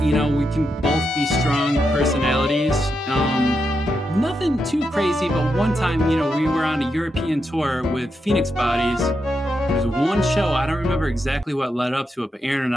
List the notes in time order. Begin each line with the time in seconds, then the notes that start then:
Already playing: A4
0.12 A1 D3 A3 D4 E4 A4
0.66 C#2
0.71 D2
0.78 D#2
0.83 E2 B2 E3 G3 B3 E4 G4 F#5
1.30 B1 B2 E3 G3 B3 E4 G4
1.53 E5
1.76 D2 B3 D4 G4 D5
1.99 D2 D3 A3 B3 D4 F#4 G4
2.12 C5
2.22 D2 A3 D4 F#4
2.47 D5
2.68 G1 B2 D3 G3 B3 D4 G4
3.15 D2 B2 D3 G3 B3 D4 G4
3.86 G1 B2 D3 G3 B3 D4 G4
4.58 E2 B2 E3 G3 B3 E4
4.81 E4 E5
4.93 D4 D5
5.28 B1 B2 E3 G3 B3 C4 E4 C5
5.53 B3 B4
5.75 A3 A4
5.85 B3 B4
5.98 E2 B2 E3 G3 B3 E4 B4
6.19 D4 D5
6.31 E4 E5
6.42 E2 E3 G3 C4 C5
6.46 C4 E4
7.14 E2 E3 G3 C4 E4
7.83 E2 E3 G3 C4 E4
8.29 F#1 C#3 F#3 A#3 C#4 F#4
8.56 F#4 F#5
8.66 F4 F5
8.99 C#2 C#3 F#3 A#3 C#4 D#4 F#4 D#5
9.24 C#4 C#5
9.46 C4 C5
9.57 C#4 C#5
9.68 F#1 C#3 F#3 A#3 C#4 F#4 C#5
9.92 F4 F5
10.04 F#4 F#5
10.14 B1 B2 F#3 B3 D#4 F#4 D#5
10.84 F#1 B2 F#3 B3 D#4 F#4